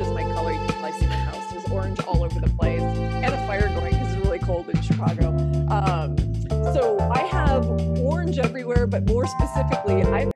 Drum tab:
HH |xxxxxxxxxxxxxxxx|xxxxxxxxxxxx----|xxxxxxxxxxxxxxxx|xxxxxxxxxxxxxxxx|
SD |----r-------r---|----r--------ooo|----r-------r---|----r-------r---|
BD |------o------o-o|o-----o-o-o-----|o-----o-------o-|------o-o-o---o-|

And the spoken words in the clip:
is my color. You can probably see my house. There's orange all over the place and a fire going because it's really cold in Chicago. Um, so I have orange everywhere, but more specifically, I have